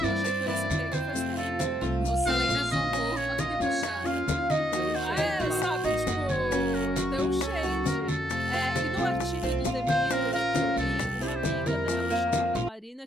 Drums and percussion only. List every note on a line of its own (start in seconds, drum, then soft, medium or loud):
0.04 high conga soft
0.04 short guiro medium
0.04 maracas soft
0.25 high conga soft
0.25 long guiro medium
0.25 maracas medium
0.49 high conga soft
0.49 maracas soft
0.70 high conga medium
0.70 short guiro medium
0.70 maracas medium
0.92 high conga medium
0.92 short guiro medium
0.92 maracas soft
1.14 high conga soft
1.14 long guiro medium
1.14 maracas medium
1.38 high conga soft
1.38 maracas soft
1.60 high conga loud
1.60 short guiro medium
1.60 maracas medium
1.81 high conga soft
1.81 short guiro medium
1.81 maracas soft
2.04 high conga soft
2.04 long guiro medium
2.04 maracas medium
2.28 high conga soft
2.28 maracas soft
2.48 high conga soft
2.48 short guiro medium
2.48 maracas medium
2.70 high conga medium
2.70 short guiro medium
2.70 maracas soft
2.93 high bongo medium
2.93 high conga soft
2.93 long guiro medium
2.93 maracas medium
3.16 high conga soft
3.16 maracas soft
3.38 high bongo medium
3.38 high conga loud
3.38 short guiro medium
3.38 maracas medium
3.61 high bongo soft
3.61 high conga soft
3.61 short guiro medium
3.61 maracas soft
3.83 high bongo medium
3.83 high conga soft
3.83 long guiro medium
3.83 maracas medium
4.06 high bongo soft
4.06 high conga soft
4.06 maracas soft
4.28 high bongo soft
4.28 low bongo medium
4.28 high conga medium
4.28 short guiro medium
4.28 maracas medium
4.50 high bongo soft
4.50 high conga medium
4.50 short guiro medium
4.50 maracas soft
4.73 high bongo medium
4.73 long guiro medium
4.73 maracas medium
4.94 high conga soft
4.94 maracas soft
5.17 high bongo medium
5.17 high conga loud
5.17 short guiro medium
5.17 maracas medium
5.40 high bongo soft
5.40 high conga soft
5.40 short guiro medium
5.40 maracas soft
5.62 high bongo medium
5.62 high conga soft
5.62 long guiro medium
5.62 maracas medium
5.84 high bongo soft
5.84 high conga soft
5.84 maracas soft
6.07 high bongo soft
6.07 low bongo medium
6.07 high conga soft
6.07 short guiro medium
6.07 maracas medium
6.29 high bongo soft
6.29 high conga medium
6.29 short guiro medium
6.29 maracas soft
6.51 high bongo medium
6.51 high conga soft
6.51 long guiro medium
6.51 maracas medium
6.74 high conga soft
6.74 maracas soft
6.96 high bongo medium
6.96 high conga medium
6.96 short guiro medium
6.96 maracas medium
7.18 high bongo soft
7.18 high conga soft
7.18 short guiro medium
7.18 maracas soft
7.40 high bongo medium
7.40 high conga soft
7.40 long guiro medium
7.40 maracas medium
7.63 high bongo soft
7.63 high conga soft
7.63 maracas soft
7.85 high bongo soft
7.85 low bongo medium
7.85 high conga medium
7.85 short guiro medium
7.85 maracas medium
8.08 high bongo soft
8.08 high conga medium
8.08 short guiro medium
8.08 maracas soft
8.30 high bongo medium
8.30 long guiro medium
8.30 maracas medium
8.53 high conga soft
8.53 maracas soft
8.75 high bongo medium
8.75 high conga medium
8.75 short guiro medium
8.75 maracas medium
8.97 high bongo soft
8.97 high conga soft
8.97 short guiro medium
8.97 maracas soft
9.20 high bongo medium
9.20 high conga soft
9.20 long guiro medium
9.20 maracas medium
9.43 high bongo soft
9.43 high conga soft
9.43 maracas soft
9.64 high bongo loud
9.64 high conga soft
9.64 short guiro medium
9.64 maracas medium
9.87 low bongo medium
9.87 high conga medium
9.87 short guiro medium
9.87 maracas soft
10.09 high bongo medium
10.09 high conga soft
10.09 long guiro medium
10.09 maracas medium
10.33 high conga soft
10.33 maracas soft
10.55 high bongo medium
10.55 high conga loud
10.55 short guiro medium
10.55 maracas medium
10.77 high bongo soft
10.77 high conga soft
10.77 short guiro medium
10.77 maracas soft
10.99 high bongo medium
10.99 high conga soft
10.99 low conga medium
10.99 long guiro medium
10.99 maracas medium
11.21 high bongo soft
11.21 high conga soft
11.21 maracas soft
11.43 high bongo soft
11.43 low bongo medium
11.43 high conga medium
11.43 short guiro medium
11.43 maracas medium
11.66 high bongo soft
11.66 high conga medium
11.66 short guiro medium
11.66 maracas soft
11.88 high bongo medium
11.88 long guiro medium
11.88 maracas medium
12.10 high conga soft
12.10 maracas soft
12.33 high bongo medium
12.33 high conga loud
12.33 short guiro medium
12.33 maracas medium
12.55 high bongo soft
12.55 high conga soft
12.55 short guiro medium
12.55 maracas soft